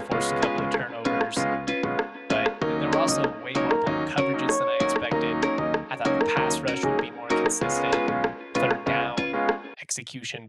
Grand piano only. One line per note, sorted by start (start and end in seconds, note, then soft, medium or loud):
0.11 0.54 G#3 medium
0.11 0.55 B3 medium
0.11 0.55 C#4 medium
0.11 0.55 F4 loud
0.58 0.73 G#3 medium
0.58 0.73 B3 medium
0.58 0.73 C#4 medium
0.58 0.73 F4 medium
1.05 1.20 G#3 medium
1.05 1.20 B3 medium
1.05 1.20 C#4 medium
1.05 1.20 F4 medium
1.36 1.51 G#3 medium
1.36 1.51 B3 medium
1.36 1.51 C#4 medium
1.36 1.51 F4 loud
1.83 1.98 G#3 medium
1.83 1.98 B3 medium
1.83 1.98 C#4 medium
1.83 1.98 F4 medium
2.30 2.45 G#3 medium
2.30 2.45 B3 medium
2.30 2.45 C#4 medium
2.30 2.45 F4 medium
2.61 3.05 F#3 medium
2.61 3.05 A#3 medium
2.61 3.05 C#4 medium
2.61 3.05 D#4 loud
3.08 3.23 F#3 medium
3.08 3.23 A#3 medium
3.08 3.23 C#4 medium
3.08 3.23 D#4 medium
3.55 3.70 F#3 medium
3.55 3.70 A#3 medium
3.55 3.70 C#4 medium
3.55 3.70 D#4 medium
3.86 4.01 F#3 medium
3.86 4.01 A#3 medium
3.86 4.01 C#4 medium
3.86 4.01 D#4 loud
4.33 4.48 F#3 medium
4.33 4.48 A#3 medium
4.33 4.48 C#4 medium
4.33 4.48 D#4 medium
4.80 4.95 F#3 medium
4.80 4.95 A#3 medium
4.80 4.95 C#4 medium
4.80 4.95 D#4 medium
5.11 5.54 F#3 medium
5.11 5.55 A#3 medium
5.11 5.55 C#4 medium
5.11 5.55 D#4 loud
5.58 5.73 F#3 medium
5.58 5.73 A#3 medium
5.58 5.73 C#4 medium
5.58 5.73 D#4 medium
6.05 6.20 F#3 medium
6.05 6.20 A#3 medium
6.05 6.20 C#4 medium
6.05 6.20 D#4 medium
6.36 6.51 F#3 medium
6.36 6.51 A#3 medium
6.36 6.51 C#4 medium
6.36 6.51 D#4 loud
6.83 6.98 F#3 medium
6.83 6.98 A#3 medium
6.83 6.98 C#4 medium
6.83 6.98 D#4 medium
7.30 7.45 F#3 medium
7.30 7.45 A#3 medium
7.30 7.45 C#4 medium
7.30 7.45 D#4 medium
7.61 8.04 G#3 medium
7.61 8.04 B3 medium
7.61 8.05 C#4 medium
7.61 8.05 F4 loud
8.08 8.23 G#3 medium
8.08 8.23 B3 medium
8.08 8.23 C#4 medium
8.08 8.23 F4 medium
8.55 8.70 G#3 medium
8.55 8.70 B3 medium
8.55 8.70 C#4 medium
8.55 8.70 F4 medium
8.86 9.01 G#3 medium
8.86 9.01 B3 medium
8.86 9.01 C#4 medium
8.86 9.01 F4 loud
9.33 9.48 G#3 medium
9.33 9.48 B3 medium
9.33 9.48 C#4 medium
9.33 9.48 F4 medium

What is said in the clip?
forced a couple of turnovers, but th- there were also way more blown coverages than I expected. I thought the pass rush would be more consistent. Third down execution